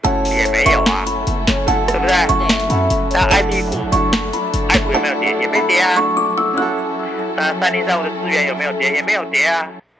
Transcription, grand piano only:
X:1
M:4/4
L:1/16
Q:1/4=147
K:F#m
V:1 name="Grand piano"
[A,CEFA]4- [A,CEFA] z [A,CEFA]6 z4 | [A,CEFA]2 z [A,CEFA]2 z [A,CEFA]3 z [A,CEFA]4- [A,CEFA] z | [A,DEFA]4- [A,DEFA] z [A,DEFA]6 z4 | [A,DEFA]2 z [A,DEFA]2 z [A,DEFA]3 z [A,DEFA]4- [A,DEFA] z |
[CEFA]16- | [CEFA]16 |]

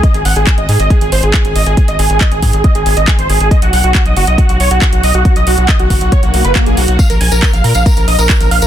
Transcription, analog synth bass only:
X:1
M:4/4
L:1/16
Q:1/4=138
K:Abmix
V:1 name="Analog synth bass" clef=bass
z A,,, A,,, A,,, z A,,, A,, A,,, z A,,, A,,, A,,, z A,,, A,,, A,,, | z A,,, A,,, A,,, z A,,, A,, A,,, z A,,, A,,, A,,, z A,,, A,,, A,,, | z =B,,, B,,, B,,, z B,,, ^F,,, B,,, z B,,, B,,, B,,, z B,,, B,,, B,,, | z =B,,, B,,, B,,, z B,,, ^F,,, B,,, z B,,, B,,, F,,, z B,,, B,,, B,,, |
z B,,, B,,, B,,, z B,,, B,, B,,, z B,,, B,,, B,,, z B,,, B,,, B,,, |]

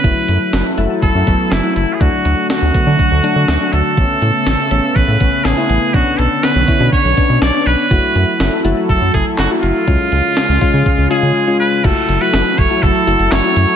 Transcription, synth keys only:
X:1
M:4/4
L:1/16
Q:1/4=122
K:F#m
V:1 name="Synth keys"
[F,A,E]4- [F,A,E] z [F,A,E] [F,A,E]3 [F,A,B,]3 [F,A,E]3 | [F,A,D]4- [F,A,D] z [F,A,B,] [F,A,D]3 [F,A,D]3 [F,A,D]3 | [A,B,C]4- [A,B,C] z [A,B,C] [A,B,C]3 [A,B,C]3 [A,B,E]3 | [B,CD]4- [B,CD] z [B,CE] [B,CD]3 [B,CD]3 [B,CD]3 |
[A,EF]4- [A,EF] z [A,EF] [A,EF]3 [A,EA]3 [A,EF]3 | [G,C^E]4- [G,CE] z [G,CE] [G,CG]3 [G,CE]3 [G,CE]3 | [A,EF]3 [A,EF]4 [A,EF]3 [A,EF]3 [A,EF]3 |]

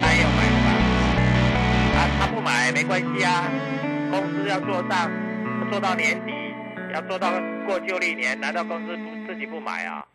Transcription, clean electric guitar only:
X:1
M:3/4
L:1/8
Q:1/4=74
K:A
V:1 name="Clean electric guitar"
[B,,F,DF] A, F, D F D | D, E, D, A, D E, | B,, F, B,, A, D F, | [A,CEB]6 |]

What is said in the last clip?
他也有买的吧？是。啊，他不买没关系啊，公司要做账，他做到年底，要做到过旧历年，难道公司不自己不买啊？